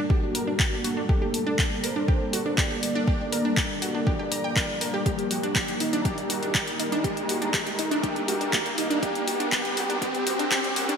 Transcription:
Already playing: analog synth pad G3 A#3 D4 A4, riser
0.10 analog synth lead F#4, synth arpeggio sound G4, kick
0.35 synth arpeggio sound A#4, open hi-hat
0.47 synth arpeggio sound D4
0.60 synth arpeggio sound G4, kick, clap
0.84 synth arpeggio sound F#4, open hi-hat
0.97 synth arpeggio sound D4
1.09 synth arpeggio sound G4, analog synth lead A4, kick
1.22 synth arpeggio sound G4
1.34 open hi-hat
1.47 synth arpeggio sound D4
1.59 synth arpeggio sound G4, kick, clap
1.83 synth arpeggio sound A#4, analog synth lead C5, open hi-hat
1.96 synth arpeggio sound D4
2.08 synth arpeggio sound G4, kick
2.33 synth arpeggio sound F#4, open hi-hat
2.46 synth arpeggio sound D4
2.58 synth arpeggio sound G4, analog synth lead D5, kick, clap
2.71 synth arpeggio sound G4
2.83 open hi-hat
2.95 synth arpeggio sound D4
3.08 synth arpeggio sound G4, kick
3.32 synth arpeggio sound A#4, open hi-hat
3.45 synth arpeggio sound D4
3.57 synth arpeggio sound G4, kick, clap
3.82 synth arpeggio sound F#4, open hi-hat
3.95 synth arpeggio sound D4
4.07 synth arpeggio sound G4, analog synth lead D5, kick
4.19 synth arpeggio sound G4
4.32 synth arpeggio sound A#5, open hi-hat
4.44 synth arpeggio sound G5
4.56 synth arpeggio sound A#4, kick, clap
4.81 synth arpeggio sound A#4, open hi-hat
4.94 synth arpeggio sound G4
5.06 analog synth pad D#4 A#4, synth arpeggio sound G4, analog synth lead G4, kick, closed hi-hat
5.19 closed hi-hat
5.31 synth arpeggio sound F#4, open hi-hat
5.43 synth arpeggio sound D4, closed hi-hat
5.55 synth arpeggio sound G4, kick, clap, closed hi-hat
5.68 synth arpeggio sound G4, closed hi-hat
5.80 analog synth lead D#4, open hi-hat
5.93 synth arpeggio sound D4, closed hi-hat
6.05 analog synth lead G4, synth arpeggio sound G4, kick, closed hi-hat
6.18 closed hi-hat
6.30 synth arpeggio sound F#4, open hi-hat
6.43 synth arpeggio sound D4, closed hi-hat
6.55 synth arpeggio sound G4, kick, clap, closed hi-hat
6.67 synth arpeggio sound G4, closed hi-hat
6.79 analog synth lead D#4, open hi-hat
6.92 synth arpeggio sound D4, closed hi-hat
7.04 analog synth lead G4, synth arpeggio sound G4, kick, closed hi-hat
7.17 closed hi-hat
7.29 synth arpeggio sound F#4, open hi-hat
7.42 synth arpeggio sound D4, closed hi-hat
7.54 synth arpeggio sound G4, kick, clap, closed hi-hat
7.66 synth arpeggio sound G4, closed hi-hat
7.79 analog synth lead D#4, open hi-hat
7.91 synth arpeggio sound D4, closed hi-hat
8.03 synth arpeggio sound G4, analog synth lead G4, kick, closed hi-hat
8.16 closed hi-hat
8.28 synth arpeggio sound F#4, open hi-hat
8.41 synth arpeggio sound D4, closed hi-hat
8.53 synth arpeggio sound G4, kick, clap, closed hi-hat
8.66 synth arpeggio sound G4, closed hi-hat
8.78 analog synth lead D#4, open hi-hat
8.90 synth arpeggio sound D4, closed hi-hat
9.03 synth arpeggio sound G4, analog synth lead G4, kick, closed hi-hat
9.15 closed hi-hat
9.27 synth arpeggio sound F#4, open hi-hat
9.40 synth arpeggio sound D4, closed hi-hat
9.52 analog synth lead G4, synth arpeggio sound G4, kick, clap, closed hi-hat
9.65 closed hi-hat
9.77 synth arpeggio sound F#4, open hi-hat
9.90 synth arpeggio sound D4, closed hi-hat
10.02 analog synth lead G4, synth arpeggio sound G4, kick, closed hi-hat
10.15 closed hi-hat
10.27 synth arpeggio sound F#4, open hi-hat
10.39 synth arpeggio sound D4, closed hi-hat
10.51 analog synth lead G4, synth arpeggio sound G4, kick, clap, closed hi-hat
10.64 closed hi-hat
10.76 synth arpeggio sound F#4, open hi-hat
10.89 synth arpeggio sound D4, closed hi-hat

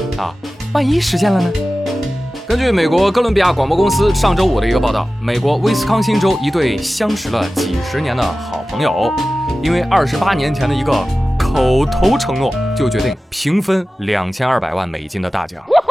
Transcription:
Already playing: upright bass C2, grand piano A4
0.12 upright bass G2, kick, ride
0.43 snare
0.59 upright bass A2, kick, hi-hat pedal, ride
0.91 kick, ride
1.07 upright bass A#2, kick, ride
1.12 vibraphone F5
1.23 snare
1.39 vibraphone A4, snare
1.54 upright bass G2, vibraphone D5, kick, hi-hat pedal, ride
1.86 grand piano G3 C4 D4 E4 A#4, vibraphone E5, snare, ride
2.02 upright bass C2, kick, ride
2.33 muted upright bass stroke, snare
2.50 upright bass D2, kick, hi-hat pedal, ride
2.80 grand piano G3 C4 D4 E4 A#4, muted upright bass stroke
2.97 upright bass E2, kick, snare, ride
3.29 kick
3.44 upright bass E1, kick, hi-hat pedal, ride
3.75 grand piano G3 C4 D#4 F4 A4, vibraphone A#5
3.92 upright bass F1, kick, ride
3.96 vibraphone A5
4.08 snare
4.23 vibraphone G5, snare
4.39 upright bass G1, kick, hi-hat pedal, ride
4.43 vibraphone F5
4.70 grand piano G3 C4 D#4 F4 A4, ride
4.87 upright bass A1, kick, ride
5.34 upright bass B1, kick, hi-hat pedal, ride
5.66 grand piano G3 C4 D4 E4 G4, vibraphone C6, snare, ride
5.82 upright bass C2, kick, ride
5.87 vibraphone A#5
6.13 vibraphone A5, snare
6.30 upright bass D2, kick, hi-hat pedal, ride
6.35 vibraphone G5
6.61 grand piano G3 C4 D4 E4 A#4, ride
6.77 upright bass E2, kick, ride
7.08 snare
7.25 upright bass F#2, snare, hi-hat pedal
7.41 snare
7.57 grand piano G3 C4 D#4 F4 A4, snare
7.73 upright bass F2, alto saxophone C4, vibraphone G5, kick, crash
8.21 upright bass D#2, alto saxophone A3, vibraphone F5, kick, snare, hi-hat pedal, ride
8.53 ride
8.69 upright bass D2, alto saxophone C4, vibraphone A5, kick, ride
9.03 alto saxophone D#4, vibraphone A#5
9.17 upright bass C2, kick, snare, hi-hat pedal, ride
9.47 grand piano A#3 C4 D4 F4 G#4, kick, ride
9.65 upright bass A#1, alto saxophone A#3, vibraphone G5, kick, ride
9.96 ride
10.11 upright bass G1, alto saxophone G#3, vibraphone F5, kick, snare, hi-hat pedal, ride
10.60 upright bass G#1, alto saxophone D4, vibraphone G#5, kick, ride
10.92 alto saxophone A#3, vibraphone G5, snare, ride
11.08 upright bass E1, hi-hat pedal
11.38 grand piano A3 C4 D#4 F4 G4, kick, ride
11.55 upright bass F1, alto saxophone A3, vibraphone F5, kick, ride
11.87 alto saxophone A3, vibraphone F5
12.03 upright bass C2, kick, snare, hi-hat pedal, ride
12.36 ride
12.51 upright bass A1, alto saxophone A3, vibraphone D#5, kick, ride
12.98 upright bass D2, alto saxophone A3, vibraphone D#5, kick, snare, hi-hat pedal, ride

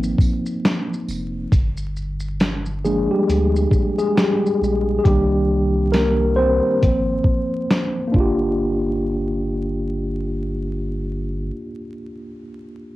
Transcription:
Already playing: analog synth bass G#1, tine electric piano F3 A#3 C4 D#4
0.03 shaker
0.18 kick, tambourine, shaker
0.46 shaker
0.65 snare, closed hi-hat, shaker
0.94 shaker
1.08 analog synth bass F1, tambourine, shaker
1.52 analog synth bass G1, kick, closed hi-hat, shaker
1.77 shaker
1.97 shaker
2.20 shaker
2.40 snare, closed hi-hat, shaker
2.66 shaker
2.85 tine electric piano F3 G#3 A#3 D4 G#4, shaker
3.11 tine electric piano G3 G4
3.29 analog synth bass D2, closed hi-hat, shaker
3.56 shaker
3.71 kick, shaker
3.98 tine electric piano G#3 G#4, shaker
4.16 tine electric piano G3 G4, snare, closed hi-hat, shaker
4.46 shaker
4.62 analog synth bass A#1, shaker
4.98 tine electric piano G#4
5.04 analog synth bass C2, tine electric piano D#3 G3 A#3 D4 G4, kick, closed hi-hat
5.92 tine electric piano A#3 A#4, snare, closed hi-hat
6.36 tine electric piano C4 C5
6.81 analog synth bass G#1, tine electric piano F3 A#3 C4, kick, closed hi-hat
7.24 kick
7.71 snare, closed hi-hat
8.08 tine electric piano A#3
8.12 analog synth bass G1, tine electric piano D4, kick
8.16 tine electric piano F4 G4

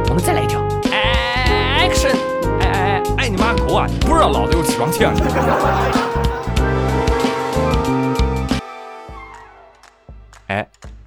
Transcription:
Already playing: fingered electric bass G#1, grand piano F3 C4 D#4 G4 G#4, flugelhorn A#4
0.05 kick, closed hi-hat
0.19 flugelhorn G#4, closed hi-hat
0.50 fingered electric bass G1, closed hi-hat
0.70 closed hi-hat
0.83 flugelhorn C5, muted fingered electric bass stroke, snare, closed hi-hat
1.04 fingered electric bass G#1
1.13 kick, open hi-hat
1.33 fingered electric bass G1, snare, closed hi-hat
1.45 fingered electric bass F1, grand piano F3 C4 D#4 G#4, kick, closed hi-hat
1.49 flugelhorn G#4
1.75 grand piano F3 C4, flugelhorn B4, closed hi-hat
1.80 grand piano D#4 G#4, flugelhorn C5
1.97 muted fingered electric bass stroke, kick, snare, closed hi-hat
2.09 closed hi-hat
2.14 snare
2.29 closed hi-hat
2.41 fingered electric bass G#1, grand piano F3 C4 D#4 G4, flugelhorn A#4, closed hi-hat
2.51 grand piano G#4
2.61 kick, closed hi-hat
2.74 flugelhorn G#4, closed hi-hat
3.05 fingered electric bass G#1, closed hi-hat
3.25 closed hi-hat
3.37 fingered electric bass C#2, grand piano C#3 C#4 D#4 B4, flugelhorn B4, snare, closed hi-hat
3.46 grand piano E4
3.58 kick
3.69 fingered electric bass A#1, closed hi-hat
3.88 snare, closed hi-hat
4.00 fingered electric bass C2, grand piano C3 C4 D#4 A#4, flugelhorn G4, kick, closed hi-hat
4.33 grand piano C3 C4 D#4 A#4, flugelhorn A#4, closed hi-hat
4.52 muted fingered electric bass stroke, kick, snare, closed hi-hat
4.65 closed hi-hat
4.69 snare
4.96 fingered electric bass D#2, grand piano C3 C4 D#4 G5, flugelhorn G#4, closed hi-hat
5.16 kick, closed hi-hat
5.29 flugelhorn G4, closed hi-hat
5.60 fingered electric bass C2, closed hi-hat
5.80 closed hi-hat
5.93 flugelhorn A#4, muted fingered electric bass stroke, snare, closed hi-hat
6.11 fingered electric bass C#2, closed hi-hat
6.24 kick, closed hi-hat
6.43 fingered electric bass A#1, closed hi-hat
6.56 fingered electric bass C2, grand piano C3 C4 D#4 A#4, flugelhorn G4, kick, closed hi-hat
6.88 grand piano C3 C4 D#4 G#4, flugelhorn A#4, closed hi-hat
6.99 grand piano A#4
7.07 flugelhorn A#4, muted fingered electric bass stroke, kick, snare, closed hi-hat
7.20 closed hi-hat
7.24 snare
7.39 closed hi-hat
7.52 fingered electric bass D#2, grand piano C3 C4 D#4 A4, flugelhorn C5, closed hi-hat
7.62 grand piano A#4
7.71 flugelhorn A#4, kick, closed hi-hat
7.85 fingered electric bass C3, closed hi-hat
8.03 closed hi-hat
8.15 kick, closed hi-hat
8.21 fingered electric bass C2
8.36 closed hi-hat
8.49 fingered electric bass C2, snare, closed hi-hat

